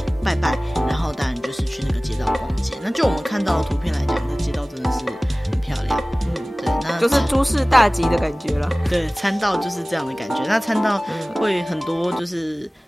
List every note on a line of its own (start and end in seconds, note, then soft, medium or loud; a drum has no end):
0.00 0.76 F4 medium
0.00 0.24 C5 medium
0.00 1.21 D5 medium
0.08 kick loud
0.08 shaker medium
0.22 0.47 D2 loud
0.22 shaker soft
0.27 1.21 E5 medium
0.27 1.21 C6 medium
0.27 closed hi-hat loud
0.27 shaker medium
0.45 0.73 A1 medium
0.45 0.52 C4 medium
0.45 0.52 D4 medium
0.45 0.52 E4 medium
0.45 0.52 F4 medium
0.45 0.52 A4 loud
0.45 closed hi-hat medium
0.45 shaker soft
0.52 cross-stick loud
0.52 shaker medium
0.68 shaker soft
0.75 0.87 A1 medium
0.75 0.94 B3 medium
0.75 0.94 C4 medium
0.75 0.94 E4 medium
0.75 0.94 G4 medium
0.75 2.97 G4 medium
0.75 0.94 A4 medium
0.75 closed hi-hat loud
0.75 shaker loud
0.90 kick medium
0.90 cross-stick medium
0.90 closed hi-hat medium
0.90 shaker soft
0.98 1.10 A1 loud
0.98 shaker soft
1.13 2.18 C5 medium
1.13 closed hi-hat soft
1.21 kick loud
1.21 cross-stick medium
1.21 closed hi-hat loud
1.21 shaker medium
1.29 2.58 A5 medium
1.36 closed hi-hat medium
1.36 shaker soft
1.44 cross-stick loud
1.44 shaker soft
1.59 kick loud
1.59 closed hi-hat medium
1.66 closed hi-hat loud
1.66 shaker loud
1.82 1.88 G1 loud
1.82 closed hi-hat medium
1.82 shaker soft
1.89 kick loud
1.89 shaker medium
2.03 2.28 G1 loud
2.03 2.97 A#4 medium
2.03 shaker soft
2.09 2.96 F5 medium
2.09 closed hi-hat loud
2.09 shaker medium
2.26 2.54 D1 medium
2.26 2.34 A#3 medium
2.26 2.34 D4 medium
2.26 2.34 F4 medium
2.26 2.34 G4 medium
2.26 2.34 A4 medium
2.26 closed hi-hat medium
2.26 shaker soft
2.35 cross-stick loud
2.35 shaker medium
2.50 kick medium
2.57 2.69 C2 medium
2.57 3.49 D#4 medium
2.57 closed hi-hat loud
2.57 shaker medium
2.65 3.88 C5 medium
2.72 4.85 D5 medium
2.72 cross-stick medium
2.72 closed hi-hat medium
2.72 shaker soft
2.80 shaker soft
2.95 cross-stick soft
2.95 closed hi-hat soft
3.00 3.16 C4 medium
3.00 3.16 D4 medium
3.00 3.16 D#4 medium
3.00 3.16 G4 medium
3.00 3.16 A#4 loud
3.00 3.49 A#5 medium
3.00 kick loud
3.00 closed hi-hat loud
3.00 shaker loud
3.17 closed hi-hat medium
3.17 shaker soft
3.25 cross-stick loud
3.25 shaker medium
3.40 closed hi-hat medium
3.48 3.65 D2 loud
3.48 3.62 C4 medium
3.48 3.62 D4 medium
3.48 3.62 E4 medium
3.48 3.62 F4 medium
3.48 4.40 F4 medium
3.48 3.62 A4 loud
3.48 closed hi-hat loud
3.48 shaker medium
3.63 3.69 D1 medium
3.63 closed hi-hat medium
3.63 shaker soft
3.71 kick loud
3.71 shaker soft
3.86 4.10 D2 loud
3.86 4.39 C6 medium
3.86 shaker soft
3.91 4.85 E5 medium
3.91 closed hi-hat loud
3.91 shaker medium
4.09 4.36 A1 medium
4.09 4.16 C4 medium
4.09 4.16 D4 medium
4.09 4.16 E4 medium
4.09 4.16 F4 medium
4.09 4.16 A4 loud
4.09 closed hi-hat medium
4.09 shaker soft
4.17 cross-stick loud
4.17 shaker soft
4.39 4.51 A1 medium
4.39 5.53 A4 medium
4.39 closed hi-hat loud
4.39 shaker medium
4.54 6.61 G5 medium
4.54 kick medium
4.54 cross-stick medium
4.54 closed hi-hat medium
4.54 shaker soft
4.62 5.82 C5 medium
4.62 shaker soft
4.77 closed hi-hat soft
4.85 4.98 B3 medium
4.85 4.98 C4 medium
4.85 4.98 E4 medium
4.85 4.98 G4 medium
4.85 4.98 A4 medium
4.85 kick loud
4.85 cross-stick medium
4.85 closed hi-hat loud
4.85 shaker medium
4.93 5.53 B5 medium
4.99 closed hi-hat medium
4.99 shaker soft
5.07 cross-stick loud
5.07 shaker soft
5.22 kick loud
5.22 closed hi-hat medium
5.30 5.47 G1 loud
5.30 closed hi-hat loud
5.30 shaker loud
5.45 5.51 A2 medium
5.45 closed hi-hat medium
5.45 shaker soft
5.53 6.61 F4 medium
5.53 kick loud
5.53 shaker soft
5.68 5.92 G1 loud
5.68 shaker soft
5.75 6.61 A#4 medium
5.75 closed hi-hat loud
5.75 shaker medium
5.87 6.18 D1 medium
5.87 5.98 A#3 medium
5.87 5.98 D4 medium
5.87 5.98 F4 medium
5.87 5.98 G4 medium
5.87 5.98 A4 medium
5.87 6.22 A5 medium
5.87 closed hi-hat medium
5.87 shaker soft
5.98 cross-stick loud
5.98 shaker soft
6.13 kick medium
6.21 6.32 C2 medium
6.21 7.13 D#4 medium
6.21 closed hi-hat loud
6.21 shaker medium
6.36 cross-stick medium
6.36 closed hi-hat medium
6.36 shaker soft
6.44 7.51 C5 medium
6.44 shaker soft
6.59 7.13 A#5 medium
6.59 cross-stick soft
6.59 closed hi-hat soft
6.64 6.80 C4 medium
6.64 6.80 D4 medium
6.64 6.80 D#4 medium
6.64 6.80 G4 medium
6.64 6.80 A#4 loud
6.64 8.49 D5 medium
6.64 kick loud
6.64 closed hi-hat loud
6.64 shaker medium
6.81 closed hi-hat medium
6.81 shaker soft
6.89 cross-stick loud
6.89 shaker medium
7.04 closed hi-hat medium
7.12 7.29 D2 loud
7.12 7.25 C4 medium
7.12 7.25 D4 medium
7.12 7.25 E4 medium
7.12 7.25 F4 medium
7.12 8.03 F4 medium
7.12 7.25 A4 medium
7.12 closed hi-hat loud
7.12 shaker medium
7.25 7.33 D1 medium
7.25 8.49 E5 medium
7.25 closed hi-hat medium
7.25 shaker soft
7.35 kick loud
7.35 shaker medium
7.50 7.74 D2 loud
7.50 shaker soft
7.54 8.03 C6 medium
7.54 closed hi-hat loud
7.54 shaker medium
7.72 8.00 A1 medium
7.72 7.79 C4 medium
7.72 7.79 D4 medium
7.72 7.79 E4 medium
7.72 7.79 F4 medium
7.72 7.79 A4 loud
7.72 closed hi-hat medium
7.72 shaker soft
7.80 cross-stick loud
7.80 shaker medium
7.95 shaker soft
8.03 8.14 A1 medium
8.03 8.21 B3 medium
8.03 8.21 C4 medium
8.03 8.21 E4 medium
8.03 8.21 G4 medium
8.03 8.21 A4 medium
8.03 9.17 A4 medium
8.03 closed hi-hat loud
8.03 shaker medium
8.17 9.45 G5 medium
8.17 kick medium
8.17 cross-stick medium
8.17 closed hi-hat medium
8.17 shaker soft
8.25 9.45 C5 medium
8.25 9.17 B5 medium
8.25 shaker soft
8.40 closed hi-hat soft
8.40 shaker soft
8.48 8.87 E2 loud
8.48 kick loud
8.48 cross-stick medium
8.48 closed hi-hat loud
8.48 shaker medium
8.63 closed hi-hat medium
8.63 shaker soft
8.71 cross-stick loud
8.71 shaker medium
8.86 8.95 G1 loud
8.86 kick loud
8.86 closed hi-hat medium
8.94 9.13 A1 loud
8.94 closed hi-hat loud
8.94 shaker medium
9.08 closed hi-hat medium
9.08 shaker soft
9.16 10.24 G4 medium
9.16 12.20 D5 medium
9.16 9.36 G5 loud
9.16 crash medium
9.16 shaker soft
9.28 10.24 A#4 medium
9.34 10.24 F5 medium
9.39 closed hi-hat soft
9.39 shaker medium
9.49 9.85 A5 medium
9.54 9.61 A#3 medium
9.54 9.61 D4 medium
9.54 9.61 F4 medium
9.54 9.61 G4 medium
9.54 9.61 A4 medium
9.54 closed hi-hat medium
9.54 shaker soft
9.62 9.79 G5 medium
9.62 shaker medium
9.85 10.76 D#4 medium
9.85 shaker medium
9.99 12.12 D5 medium
9.99 10.92 A#5 medium
9.99 closed hi-hat medium
9.99 shaker soft
10.06 shaker soft
10.22 11.15 C5 medium
10.22 closed hi-hat soft
10.22 shaker soft
10.27 10.44 C4 medium
10.27 10.44 D4 medium
10.27 10.44 D#4 medium
10.27 10.44 G4 medium
10.27 10.44 A#4 loud
10.27 10.76 A#5 medium
10.27 shaker medium
10.45 closed hi-hat medium
10.45 shaker soft
10.54 shaker medium
10.68 closed hi-hat soft
10.68 shaker soft
10.75 10.89 C4 medium
10.75 10.89 D4 medium
10.75 10.89 E4 medium
10.75 10.89 F4 medium
10.75 11.67 F4 medium
10.75 10.89 A4 medium
10.75 shaker medium
10.90 closed hi-hat medium
10.90 shaker soft
10.98 11.18 A5 medium
10.98 shaker medium
11.18 12.12 E5 medium
11.18 12.12 C6 medium
11.18 closed hi-hat soft
11.18 shaker medium
11.35 11.43 C4 medium
11.35 11.43 D4 medium
11.35 11.43 E4 medium
11.35 11.43 F4 medium
11.35 11.43 A4 loud
11.35 closed hi-hat medium
11.35 shaker soft
11.44 11.60 A5 medium
11.44 shaker medium
11.67 12.20 G4 medium
11.67 shaker medium
11.81 12.20 C6 medium
11.81 closed hi-hat medium
11.81 shaker soft
11.89 shaker medium
12.04 12.20 C5 medium
12.04 closed hi-hat soft
12.04 shaker soft
12.11 12.20 B3 medium
12.11 12.20 C4 medium
12.11 12.20 E4 medium
12.11 12.20 G4 medium
12.11 12.20 A4 medium
12.11 shaker loud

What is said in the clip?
拜拜，然后当然就是去那个街道逛街。那就我们看到的图片来讲，这街道真的是很漂亮。嗯，对，那就是诸事大吉的感觉了。对，参道就是这样的感觉。那参道会很多，就是